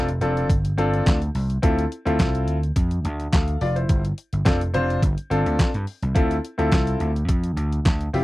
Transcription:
0.00 0.16 F1 medium
0.09 closed hi-hat medium
0.21 0.43 F1 medium
0.21 0.47 C4 medium
0.21 0.47 D4 medium
0.21 0.47 F4 medium
0.21 0.47 A4 loud
0.21 closed hi-hat medium
0.37 closed hi-hat soft
0.50 0.72 G1 medium
0.50 kick loud
0.50 closed hi-hat medium
0.65 closed hi-hat medium
0.78 1.00 G1 medium
0.78 1.16 C4 medium
0.78 1.17 D4 medium
0.78 1.17 F4 medium
0.78 1.17 A4 loud
0.78 closed hi-hat medium
0.94 closed hi-hat soft
1.06 1.29 D2 loud
1.06 kick loud
1.06 snare loud
1.06 clap medium
1.06 closed hi-hat medium
1.22 closed hi-hat soft
1.35 1.57 C2 medium
1.35 open hi-hat medium
1.50 closed hi-hat soft
1.62 1.85 D2 loud
1.62 1.82 C4 medium
1.62 1.82 E4 medium
1.62 1.82 F4 medium
1.62 1.83 A4 loud
1.62 kick loud
1.62 closed hi-hat loud
1.79 closed hi-hat medium
1.92 closed hi-hat medium
2.05 2.21 D2 medium
2.05 2.56 C4 medium
2.05 2.56 E4 medium
2.05 2.56 F4 medium
2.05 2.57 A4 medium
2.05 closed hi-hat medium
2.20 2.48 C2 medium
2.20 kick loud
2.20 snare loud
2.20 clap medium
2.20 closed hi-hat medium
2.35 closed hi-hat medium
2.48 2.70 D2 medium
2.48 closed hi-hat medium
2.63 closed hi-hat medium
2.76 2.98 F2 medium
2.76 kick loud
2.76 closed hi-hat loud
2.91 closed hi-hat medium
3.05 3.27 D2 loud
3.05 closed hi-hat medium
3.20 closed hi-hat soft
3.33 3.55 D2 loud
3.33 3.60 A4 soft
3.33 3.60 F5 medium
3.33 kick loud
3.33 snare loud
3.33 clap medium
3.33 closed hi-hat medium
3.48 closed hi-hat medium
3.61 3.83 F1 medium
3.61 3.76 F4 medium
3.61 3.75 D5 medium
3.61 open hi-hat medium
3.76 4.03 E4 medium
3.76 4.03 C5 medium
3.76 closed hi-hat soft
3.89 4.12 G1 loud
3.89 kick loud
3.89 closed hi-hat medium
4.05 closed hi-hat medium
4.18 closed hi-hat medium
4.33 4.43 G1 medium
4.33 closed hi-hat medium
4.45 4.68 F1 medium
4.45 4.59 C4 medium
4.45 4.59 D4 medium
4.45 4.59 F4 medium
4.45 4.59 A4 medium
4.45 kick loud
4.45 snare loud
4.45 clap medium
4.45 closed hi-hat medium
4.61 closed hi-hat medium
4.74 4.97 F1 medium
4.74 4.99 C4 medium
4.74 5.00 D4 medium
4.74 5.00 F4 medium
4.74 5.00 C5 loud
4.74 closed hi-hat medium
4.90 closed hi-hat medium
5.03 5.14 G1 loud
5.03 kick loud
5.03 closed hi-hat medium
5.18 closed hi-hat medium
5.30 5.43 G1 loud
5.30 5.69 C4 medium
5.30 5.69 D4 medium
5.30 5.69 F4 medium
5.30 5.70 A4 loud
5.30 closed hi-hat medium
5.46 5.56 D2 medium
5.46 closed hi-hat soft
5.59 kick loud
5.59 snare loud
5.59 clap loud
5.59 closed hi-hat medium
5.74 5.85 G2 medium
5.74 closed hi-hat soft
5.87 open hi-hat medium
6.02 6.13 C2 medium
6.02 closed hi-hat medium
6.15 6.38 D2 loud
6.15 6.35 C4 medium
6.15 6.35 E4 medium
6.15 6.35 F4 medium
6.15 6.35 A4 medium
6.15 kick loud
6.15 closed hi-hat medium
6.31 closed hi-hat medium
6.45 closed hi-hat medium
6.58 6.69 D2 medium
6.58 7.09 C4 medium
6.58 7.09 E4 medium
6.58 7.09 F4 medium
6.58 7.09 A4 loud
6.58 closed hi-hat medium
6.72 6.94 C2 medium
6.72 kick loud
6.72 snare loud
6.72 clap medium
6.72 closed hi-hat medium
6.87 closed hi-hat medium
7.00 7.23 D2 medium
7.00 closed hi-hat medium
7.16 closed hi-hat medium
7.28 7.51 F2 medium
7.28 kick loud
7.28 closed hi-hat loud
7.44 closed hi-hat medium
7.56 7.79 D2 medium
7.56 closed hi-hat medium
7.72 closed hi-hat medium
7.86 8.08 D2 loud
7.86 kick loud
7.86 snare loud
7.86 clap medium
7.86 closed hi-hat medium
8.01 closed hi-hat soft
8.13 8.23 F1 medium
8.13 8.23 C4 medium
8.13 8.23 E4 medium
8.13 8.23 F4 medium
8.13 8.23 G4 medium
8.13 open hi-hat medium

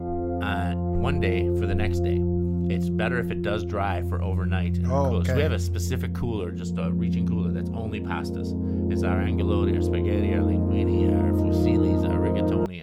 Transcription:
0.00 12.66 F2 medium
0.00 12.66 F3 medium
0.00 7.45 F4 medium
0.00 6.25 C5 medium
0.00 5.88 F5 medium
2.90 12.66 F2 medium
4.01 12.66 A#4 medium
4.39 12.66 G#3 medium
5.97 12.66 D#4 medium

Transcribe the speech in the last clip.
uh, one day for the next day. It's better if it does dry for overnight. In Oh, cooler. So we have a specific cooler, just a reaching cooler that's only pastas. It's our agnolotti, our spaghetti, our linguini, our fusillis, our rigatoni,